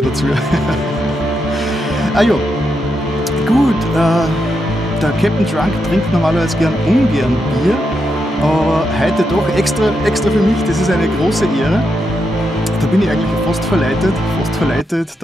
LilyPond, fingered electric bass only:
\new Staff \with { instrumentName = "Fingered electric bass" } { \clef bass \time 4/4 \key d \minor \tempo 4 = 130 d,4 d,4 d,8 d,8 d,4 | d,8 d,8 d,8 d,8 d,8 d,8 d,8 d,8 | a,,4 a,,4 a,,8 a,,8 a,,4 | a,,8 a,,8 a,,8 a,,8 a,,8 a,,8 a,,8 c,8 |
d,4 d,4 d,8 d,8 d,4 | d,8 d,8 d,8 d,8 d,8 d,8 d,8 d,8 | a,,4 a,,4 a,,8 a,,8 a,,4 | a,,8 a,,8 a,,8 a,,8 a,,8 a,,8 a,,8 a,,8 | }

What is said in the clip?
dazu. Ah ja, gut, äh, der Captain Drunk trinkt normalerweise gern ungern Bier, aber heute doch extra, extra für mich, das ist eine große Ehre. Da bin ich eigentlich fast verleitet, fast verleitet,